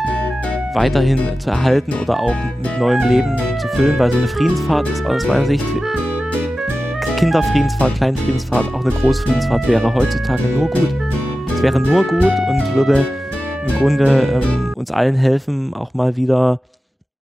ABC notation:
X:1
M:4/4
L:1/16
Q:"Swing" 1/4=163
K:Emix
V:1 name="Clarinet"
a2 g2 f4 z8 | z6 a2 g2 B2 e2 g2 | f2 =f2 e2 d2 c2 B2 A2 G2 | F2 G2 A2 _B2 =B2 D2 F2 A2 |
G2 A2 B2 c2 d2 ^d2 e2 g2- | g4 z8 F4 | G4 e4 d4 c4 | B6 A2 F4 G4 |
A4 f4 e4 c4 | d4 c4 B4 G4 |]
V:2 name="Steel-string acoustic guitar"
z16 | z16 | [A,B,EB]2 z2 [A,B,EB] z3 [A,B,EB]2 z2 [A,B,EB] z3 | [D,F,EA]2 z2 [D,F,EA] z3 [D,F,EA]2 z2 [D,F,EA] z3 |
[E,B,DGB]2 z2 [E,B,DGB] z3 [E,B,DGB]2 z2 [E,B,DGB] z3 | [E,G,CEA]2 z2 [E,G,CEA] z3 [E,G,CEA]2 z2 [E,G,CEA] z3 | [E,B,DGB]2 z2 [E,B,DGB] z3 [E,B,DGB]2 z2 [E,B,DGB] z3 | [B,,F,A,DFB]2 z2 [B,,F,A,DFB] z3 [B,,F,A,DFB]2 z2 [B,,F,A,DFB] z3 |
[F,CEA]2 z2 [F,CEA] z3 [F,CEA]2 z2 [F,CEA] z3 | [E,A,DEA]2 z2 [E,A,DEA] z3 [E,A,DEA]2 z2 [E,A,DEA] z3 |]
V:3 name="Steel-string acoustic guitar"
[B,,F,A,^DF]2 z2 [B,,F,A,DF] z3 [B,,F,A,DF]2 z2 [B,,F,A,DF] z3 | [E,G,B,EG]2 z2 [E,G,B,EG] z3 [E,G,B,EG]2 z2 [E,G,B,EG] z3 | [B,,E,A,EA]2 z2 [B,,E,A,EA] z3 [B,,E,A,EA]2 z2 [B,,E,A,EA] z3 | [D,F,A,EF]2 z2 [D,F,A,EF] z3 [D,F,A,EF]2 z2 [D,F,A,EF] z3 |
[E,B,DG]2 z2 [E,B,DG] z3 [E,B,DG]2 z2 [E,B,DG] z3 | [C,E,A,CG]2 z2 [C,E,A,CG] z3 [C,E,A,CG]2 z2 [C,E,A,CG] z3 | [E,B,DG]2 z2 [E,B,DG] z3 [E,B,DG]2 z2 [E,B,DG] z3 | [B,,F,A,DF]2 z2 [B,,F,A,DF] z3 [B,,F,A,DF]2 z2 [B,,F,A,DF] z3 |
[C,E,A,CF]2 z2 [C,E,A,CF] z3 [C,E,A,CF]2 z2 [C,E,A,CF] z3 | [E,A,DEA]2 z2 [E,A,DEA] z3 [E,A,DEA]2 z2 [E,A,DEA] z3 |]
V:4 name="Upright bass" clef=bass
B,,,8 F,,,8 | E,,8 B,,,8 | A,,,8 E,,,8 | D,,8 A,,,8 |
E,,8 B,,,8 | A,,,8 E,,,8 | E,,,4 F,,,4 G,,,4 A,,,4 | B,,,4 C,,4 D,,4 E,,4 |
F,,4 =G,,4 ^G,,4 F,,4 | E,,4 D,,4 C,,4 B,,,4 |]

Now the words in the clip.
weiterhin zu erhalten oder auch mit neuem Leben zu füllen, weil so eine Friedensfahrt ist aus meiner Sicht Kinderfriedensfahrt, Kleinfriedensfahrt, auch eine Großfriedensfahrt wäre heutzutage nur gut. Es wäre nur gut und würde im Grunde ähm, uns allen helfen, auch mal wieder